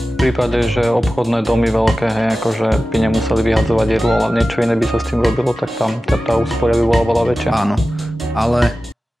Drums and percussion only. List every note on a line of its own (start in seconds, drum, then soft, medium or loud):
0.19 kick loud
0.19 cross-stick loud
0.19 closed hi-hat medium
0.41 closed hi-hat medium
0.62 closed hi-hat medium
0.83 closed hi-hat medium
1.03 kick loud
1.03 closed hi-hat medium
1.24 closed hi-hat soft
1.45 closed hi-hat medium
1.66 closed hi-hat medium
1.87 kick loud
1.87 cross-stick loud
1.87 closed hi-hat medium
2.10 closed hi-hat medium
2.30 open hi-hat medium
2.51 closed hi-hat medium
2.72 kick loud
2.72 closed hi-hat medium
2.94 closed hi-hat medium
3.14 closed hi-hat medium
3.36 closed hi-hat soft
3.56 kick loud
3.56 cross-stick loud
3.56 closed hi-hat medium
3.78 closed hi-hat medium
3.99 closed hi-hat medium
4.20 closed hi-hat medium
4.40 kick loud
4.40 closed hi-hat medium
4.62 closed hi-hat medium
4.82 closed hi-hat medium
5.04 closed hi-hat medium
5.25 kick loud
5.25 cross-stick loud
5.25 closed hi-hat loud
5.46 closed hi-hat medium
5.67 open hi-hat medium
5.88 cross-stick medium
5.88 closed hi-hat soft
6.09 kick loud
6.09 closed hi-hat medium
6.30 closed hi-hat medium
6.51 cross-stick medium
6.51 closed hi-hat medium
6.73 closed hi-hat medium
6.93 kick loud
6.93 cross-stick loud
6.93 closed hi-hat medium
7.15 closed hi-hat medium
7.36 closed hi-hat medium
7.57 closed hi-hat medium
7.77 kick loud
7.77 closed hi-hat medium
7.99 closed hi-hat medium
8.20 closed hi-hat medium
8.41 closed hi-hat medium
8.62 kick loud
8.62 cross-stick loud
8.62 closed hi-hat loud
8.84 closed hi-hat medium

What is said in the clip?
v prípade, že obchodné domy veľké, hej, akože by nemuseli vyhadzovať jedlo, ale niečo iné by sa s tým robilo, tak tam tá, tá úspora by bola veľa väčšia. Áno, ale,